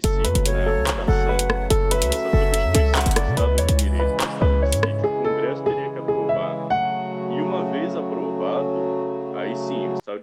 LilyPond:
<<
  \new Staff \with { instrumentName = "Flute" } { \time 4/4 \key fis \minor \tempo 4 = 144 r4 cis''4. fis''4. | r8 e''2. d''8 | r1 | r1 |
r1 | r1 | }
  \new Staff \with { instrumentName = "Grand piano" } { \time 4/4 \key fis \minor a'8 b'8 r8 a'8 r8 a'8 b'4 | a'8 b'8 r8 a'8 r8 a'8 fis''4 | b'8 cis''8 r8 b'8 r8 b'8 cis''4 | gis'8 a'8 r8 gis'8 r8 gis'8 e''4 |
fis''2. r4 | r1 | }
  \new Staff \with { instrumentName = "Harmonium" } { \clef bass \time 4/4 \key fis \minor << { <fis a fis'>1~ | <fis a fis'>1 | <e gis e'>1~ | <e gis e'>1 |
<cis fis a fis'>1~ | <cis fis a fis'>1 | } \\ { cis1~ | cis1~ | cis1~ | cis1 |
r1 | r1 | } >> }
  \new Staff \with { instrumentName = "808-style bass" } { \clef bass \time 4/4 \key fis \minor fis,,8 fis,16 fis,,4 cis,16. fis,,16. fis,,4. | fis,,8. cis,16 r8 fis,,8. fis,16 cis,8. fis,,8 cis16 | cis,8 e,16 cis,4 r8. cis,8. gis,8. | r1 |
r1 | r1 | }
  \new DrumStaff \with { instrumentName = "Drums" } \drummode { \time 4/4 hh8 hh16 hh16 hh4 <hc hh>4 r16 hh16 ss8 | hh8 hh16 hh16 hh4 hh8 hh8 <hc hh>32 hh32 hh32 hh32 <hh ss>8 | hh8 hh16 hh16 hh4 <hc hh>4 r16 hh16 ss8 | r4 r4 r4 r4 |
r4 r4 r4 r4 | r4 r4 r4 r4 | }
>>